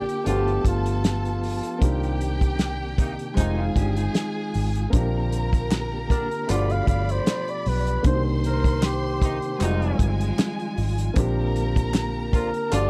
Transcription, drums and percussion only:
0.09 closed hi-hat soft
0.26 closed hi-hat medium
0.48 closed hi-hat soft
0.65 kick medium
0.65 closed hi-hat medium
0.86 closed hi-hat medium
1.04 snare loud
1.04 closed hi-hat medium
1.25 closed hi-hat soft
1.43 open hi-hat medium
1.63 closed hi-hat soft
1.82 kick loud
1.82 closed hi-hat medium
2.03 closed hi-hat soft
2.21 closed hi-hat medium
2.41 kick medium
2.41 closed hi-hat soft
2.59 snare loud
2.59 closed hi-hat medium
2.98 kick medium
2.98 closed hi-hat medium
3.19 closed hi-hat soft
3.37 kick medium
3.37 closed hi-hat medium
3.76 kick medium
3.76 closed hi-hat medium
3.97 closed hi-hat medium
4.14 snare medium
4.14 closed hi-hat medium
4.54 open hi-hat medium
4.75 closed hi-hat soft
4.93 kick loud
4.93 closed hi-hat medium
5.32 closed hi-hat medium
5.53 kick medium
5.53 closed hi-hat soft
5.71 snare loud
5.71 clap medium
5.71 closed hi-hat medium
6.10 kick medium
6.10 closed hi-hat medium
6.31 closed hi-hat soft
6.49 clap medium
6.49 closed hi-hat medium
6.70 closed hi-hat soft
6.87 kick medium
6.87 closed hi-hat medium
7.09 closed hi-hat medium
7.26 snare loud
7.26 clap medium
7.26 closed hi-hat medium
7.48 closed hi-hat soft
7.66 open hi-hat medium
7.87 closed hi-hat soft
8.04 kick loud
8.04 closed hi-hat medium
8.44 closed hi-hat medium
8.64 kick medium
8.64 closed hi-hat soft
8.82 snare medium
8.82 clap medium
8.82 closed hi-hat medium
9.22 kick loud
9.22 closed hi-hat medium
9.42 closed hi-hat soft
9.60 clap medium
9.60 closed hi-hat loud
9.82 closed hi-hat soft
9.99 kick medium
9.99 closed hi-hat medium
10.21 closed hi-hat medium
10.38 snare loud
10.38 clap medium
10.38 closed hi-hat medium
10.60 closed hi-hat soft
10.78 open hi-hat medium
10.98 closed hi-hat medium
11.16 kick loud
11.16 closed hi-hat medium
11.56 closed hi-hat medium
11.76 kick medium
11.76 closed hi-hat soft
11.94 snare loud
11.94 clap medium
11.94 closed hi-hat medium
12.33 kick loud
12.33 closed hi-hat medium
12.54 closed hi-hat soft
12.72 clap medium
12.72 closed hi-hat loud

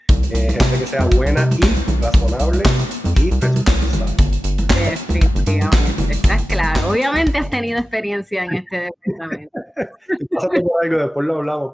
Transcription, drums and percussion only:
0.09 kick loud
0.09 closed hi-hat medium
0.09 muted conga soft
0.09 low conga medium
0.23 closed hi-hat medium
0.23 muted conga soft
0.35 closed hi-hat medium
0.49 closed hi-hat soft
0.49 high conga medium
0.60 kick medium
0.60 snare loud
0.60 clap medium
0.60 muted conga soft
0.74 closed hi-hat medium
0.74 muted conga soft
0.86 closed hi-hat medium
0.99 closed hi-hat soft
0.99 high conga medium
1.12 kick medium
1.12 closed hi-hat medium
1.26 closed hi-hat medium
1.26 muted conga soft
1.37 closed hi-hat medium
1.37 high conga medium
1.51 closed hi-hat soft
1.51 high conga medium
1.63 kick loud
1.63 snare loud
1.63 clap medium
1.77 closed hi-hat medium
1.77 high conga medium
1.88 closed hi-hat medium
1.88 high conga medium
1.88 low conga medium
2.02 closed hi-hat medium
2.14 kick loud
2.14 closed hi-hat medium
2.14 muted conga soft
2.14 low conga medium
2.28 closed hi-hat medium
2.28 muted conga soft
2.39 closed hi-hat medium
2.53 closed hi-hat soft
2.53 high conga medium
2.65 kick medium
2.65 snare loud
2.65 clap medium
2.65 muted conga soft
2.79 closed hi-hat medium
2.79 muted conga soft
2.91 closed hi-hat medium
3.04 closed hi-hat soft
3.04 high conga medium
3.16 kick medium
3.16 closed hi-hat medium
3.16 muted conga soft
3.31 closed hi-hat soft
3.41 closed hi-hat medium
3.41 high conga medium
3.56 closed hi-hat soft
3.56 high conga medium
3.67 kick loud
3.67 snare loud
3.67 clap medium
3.67 muted conga soft
3.82 closed hi-hat medium
3.82 high conga medium
3.93 closed hi-hat medium
3.93 high conga medium
3.93 low conga medium
4.07 closed hi-hat medium
4.19 kick loud
4.19 closed hi-hat medium
4.19 muted conga soft
4.19 low conga medium
4.33 closed hi-hat medium
4.44 closed hi-hat medium
4.58 closed hi-hat soft
4.58 high conga medium
4.70 kick medium
4.70 snare loud
4.70 clap medium
4.84 closed hi-hat medium
4.84 muted conga soft
4.96 closed hi-hat medium
5.09 closed hi-hat soft
5.09 high conga medium
5.21 kick medium
5.21 closed hi-hat medium
5.21 muted conga soft
5.36 closed hi-hat soft
5.36 muted conga soft
5.46 closed hi-hat medium
5.46 high conga medium
5.61 closed hi-hat soft
5.61 high conga medium
5.73 kick loud
5.73 snare loud
5.73 clap medium
5.87 closed hi-hat medium
5.87 high conga medium
5.98 closed hi-hat medium
5.98 high conga medium
5.98 low conga medium
6.13 closed hi-hat medium
6.24 kick loud
6.24 closed hi-hat medium
6.24 low conga medium
6.38 closed hi-hat soft
6.38 muted conga soft
6.50 closed hi-hat medium
6.63 closed hi-hat soft
6.63 high conga medium
6.74 kick medium
6.74 snare loud
6.74 clap medium
6.74 muted conga soft
6.90 closed hi-hat medium
6.90 muted conga soft
7.01 closed hi-hat medium
7.14 closed hi-hat medium
7.14 high conga medium
7.27 kick loud
7.27 closed hi-hat medium
7.41 closed hi-hat soft
7.41 muted conga soft
7.52 closed hi-hat medium
7.52 high conga medium
7.67 closed hi-hat soft
7.67 high conga medium
7.78 kick loud
7.78 snare loud
7.78 clap medium
7.92 closed hi-hat medium
7.92 muted conga soft
7.92 high conga medium
8.03 closed hi-hat medium
8.03 high conga medium
8.03 low conga medium
8.19 closed hi-hat soft

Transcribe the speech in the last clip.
eh, gente que sea buena y razonable y responsable. Definitivamente, estás claro. Obviamente has tenido experiencia en este departamento. algo, después lo hablamos.